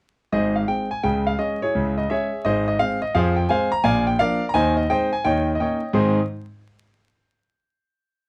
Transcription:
0.32 G#1 G#2 G#4 C5 D#5
0.56 F5
0.68 G#3 C4 G5
0.91 G#5
1.03 C#2 C#3 G5
1.27 F5
1.39 G#3 C#4 D#5
1.62 E4 G#4 C#5
1.75 C#2 C#3
1.98 D#5
2.10 G#3 C#4 G#4 C#5 E5
2.45 G#1 G#2 G#4 C5 D#5
2.68 D#5
2.79 G#3 C4 F5
3.02 D#5
3.15 F2 F3 G#4 C5 F5
3.36 G5
3.49 G#3 C4 C5 F5 G#5
3.72 A#5
3.84 A#1 A#2 D5 F5 G#5
4.07 G5
4.19 F3 A#3 D4 A#4 D5 F5
4.49 A#5
4.54 D#2 D#3 C5 D#5 G#5
4.77 D#5
4.90 G#3 C4 D#4 C5 D#5 G5
5.13 G#5
5.25 D#2 D#3 C#5 D#5 G5
5.55 D#5
5.60 A#3 C#4 D#4 C#5 D#5 G5
5.93 G#2 D#3 C4 D#4 G#4 C5 C6

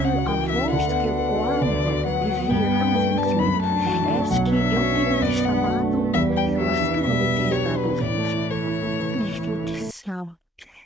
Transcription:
Already playing: C#2 C#3
0.00 C#4
0.04 F#5
0.14 F#4
0.25 E3 A#4 G5
0.42 F#4
0.49 E5
0.57 C#4
0.70 D2 D3 F#5
0.88 B3
1.03 F#4
1.16 B4 F#5
1.32 F#4
1.47 B3
1.61 D2 D5
1.77 D3
1.91 F#4
2.05 F#3 B4 F#5
2.21 F#4
2.37 B3
2.50 G2 B3 G5
2.65 B3
2.81 D4
2.95 A3 B4
3.10 D4
3.17 G3 A5
3.25 B3
3.39 F#2 F#3 B5
3.55 A3
3.63 A5
3.71 D4
3.84 E3 F#4
4.01 D4
4.08 D3
4.17 A3
4.30 B1 F#3 F#5
4.46 B3
4.53 E5
4.61 D4
4.76 C#4 F#4
4.91 D4
5.06 B3
5.21 F#2 B3 D5
5.36 B3
5.45 F#5
5.51 D4
5.66 A3 F#4
5.82 D4
5.98 B3
6.13 E2 G3 E5
6.29 B3
6.36 G5
6.45 D4
6.58 F#3 G4 E5
6.76 D4
6.81 E3
6.89 B3
7.04 B2 G3 E5
7.20 B3
7.36 D4
7.51 F#3 G4 C#5
7.68 D4
7.77 B4
7.84 B3
8.00 A2 E3 D5
8.17 A3
8.34 E4
8.51 A4 C#5
8.67 E4
8.82 A3
8.99 E3
9.16 A3
9.32 E4
9.48 A4
9.64 E4
9.81 A3

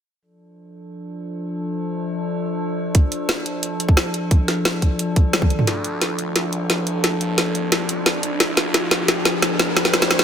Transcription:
0.22 F3 D4 A4
2.95 kick, closed hi-hat
3.12 closed hi-hat
3.29 snare, closed hi-hat
3.46 closed hi-hat
3.63 closed hi-hat
3.80 closed hi-hat
3.89 kick
3.97 snare, closed hi-hat
4.14 closed hi-hat
4.31 kick, closed hi-hat
4.48 snare, closed hi-hat
4.65 snare, closed hi-hat
4.82 kick, closed hi-hat
4.99 closed hi-hat
5.16 kick, closed hi-hat
5.33 snare, closed hi-hat, high tom
5.42 kick, high tom
5.50 closed hi-hat
5.59 mid tom
5.67 D2 F3 D4 A4, snare, closed hi-hat, riser
5.84 closed hi-hat
6.01 snare, closed hi-hat
6.19 D2, closed hi-hat
6.36 snare, closed hi-hat
6.53 closed hi-hat
6.70 A1, snare, closed hi-hat
6.87 closed hi-hat
7.04 snare, closed hi-hat
7.21 A1, closed hi-hat
7.38 snare, closed hi-hat
7.55 closed hi-hat
7.72 C2, snare, closed hi-hat
7.89 closed hi-hat
8.06 snare, closed hi-hat
8.23 closed hi-hat
8.40 D2 G4, snare, closed hi-hat
8.57 snare, closed hi-hat
8.74 snare, closed hi-hat
8.91 D2, snare, closed hi-hat
9.08 snare, closed hi-hat
9.25 snare, closed hi-hat
9.42 A1, snare, closed hi-hat
9.59 snare, closed hi-hat
9.77 snare, closed hi-hat
9.85 snare
9.94 snare, closed hi-hat
10.02 snare
10.11 snare, closed hi-hat
10.19 snare

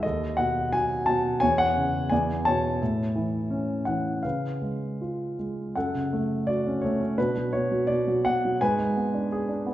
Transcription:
0.03 D#2 A4 D#5
0.37 B2 F#5
0.73 F#3 G#5
1.06 B2 A5
1.40 E2 C#5 G#5
1.58 F#5
1.76 C#3
2.10 E2 D5 G#5
2.45 B2 C#5 A5
2.82 A2
3.16 E3
3.50 C#4
3.85 E3 F#5
4.23 C#3 B4 F5
4.62 G#3
5.01 F4
5.39 G#3
5.76 F#2 A4 F#5
5.94 C#3
6.13 A3
6.47 F#4 D5
6.67 C#4
6.81 A3 C#5
7.00 C#4
7.18 B2 D4 B4
7.36 F#3
7.53 B2 C#5
7.71 F#3
7.87 B2 D5
8.07 F#3
8.25 B2 F#5
8.45 F#3
8.61 G#2 B4 G#5
8.79 G#3
8.97 B3
9.14 D4
9.32 G#4
9.49 D4
9.66 B3

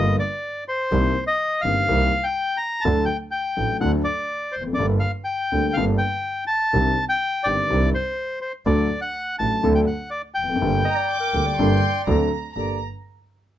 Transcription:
Already playing: G1 G2 D3 G3 A#3 F4 D#5
0.19 D5
0.68 C5
0.91 C2 C3 D#3 A#3 C4 G4
1.27 D#5
1.61 G1 G2 D#3 A#3 C4 F5
1.65 G4
1.88 C2 C3 D#3 A#3 C4 G4
2.24 G5
2.57 A#5
2.81 A5
2.85 D2 D3 F#3 A3 D4 A4
3.05 G5
3.31 G5
3.56 A1 A2 F#3 A3 D4 A4
3.81 D2 D3 F#3 A3 D4 A4 F#5
4.04 D5
4.52 C5
4.56 F1
4.61 E2
4.67 F2
4.73 F#2 D5
4.79 G1 G2 G3 A#3 D4 A4
5.00 F5
5.24 G5
5.52 D2 D3 G3 A#3 D4 A4
5.73 G1 G2 G3 A#3 D4 A4 F5
5.98 G5
6.47 A5
6.73 C2 C3 D#3 C4 D4 G4
7.09 G5
7.44 G1 G2 D#3 C4 D4 G4 D5
7.70 C2 C3 D#3 C4 D4 G4
7.94 C5
8.41 C5
8.66 D2 D3 F#3 A3 D4 A4 D5
9.01 F#5
9.39 A1 A2 F#3 A3 D4 A4 A5
9.63 D2 D3 F#3 A3 D4 A4
9.75 G5
9.87 F#5
10.10 D5
10.34 F1 G5
10.43 E2
10.49 F2
10.55 F#2
10.61 G1 G2 G3 A#3 D4 A4
10.84 D#5 A#5
10.96 D5
11.09 D6
11.20 A#4
11.34 D2 D3 G3 A#3 D4 A4
11.46 D5
11.57 G1 G2 G3 A#3 D4 A4 C6
12.07 D2 D3 F#3 C4 D4 A4 A#5
12.54 G1 G2 A#3 G4 A4 D5 A#5

